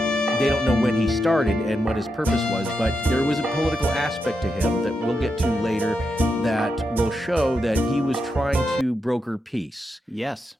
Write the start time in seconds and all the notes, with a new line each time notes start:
Already playing: A3 D4 F4 A4 D5 F5
0.27 A4 D5 F5, bombo rim
0.48 D5 F5, bombo low
0.67 A2 A4 D5 F5, bombo low
1.07 A4 D5 F5, bombo low
1.28 D5 F5
1.45 A3 D4 F4 A4 D5 F5, bombo low
1.87 A4 D5 F5, bombo rim, bombo low
2.06 D5 F5
2.25 A#2 A#4 D5 F5, bombo low, shaker
2.65 A#4 D5 F5, shaker
2.85 D5 F5, bombo low
3.04 A#3 D4 F4 A#4 D5 F5, bombo low, shaker
3.38 F5
3.43 A#4 D5 F5, bombo rim
3.63 D5 F5, bombo low
3.83 F2 A#4 D5 F5, bombo low, shaker
4.21 A#4 C5 D5 F5, shaker
4.42 D5 F5, bombo low
4.61 A#3 D4 F4 A#4 D5, bombo low, shaker
4.65 F5
5.01 A4 A#4 D5 F5
5.20 D5 F5, bombo low
5.39 F2 A#4 D5 F5, bombo low, shaker
5.79 A#4 D5 F5, shaker
5.99 D5 F5, bombo low
6.18 A#3 D4 F4 A#4 D5 F5, bombo low, shaker
6.58 A#4 D5 F5, bombo rim
6.78 D5 F5, bombo low
6.97 F2 A#4 D5 F5, bombo low, shaker
7.36 A#4 D5 F5, bombo low, shaker
7.55 D5 F5, bombo low
7.74 A#3 D4 F4 A#4 D5 F5, bombo low, shaker
8.14 A#4 D5 F5, bombo rim, shaker
8.35 D5 F5, bombo low
8.53 F2 A4 C5 F5, bombo low, shaker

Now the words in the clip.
They don't know when he started and what his purpose was, but there was a political aspect to him that we'll get to later that will show that he was trying to broker peace Yes.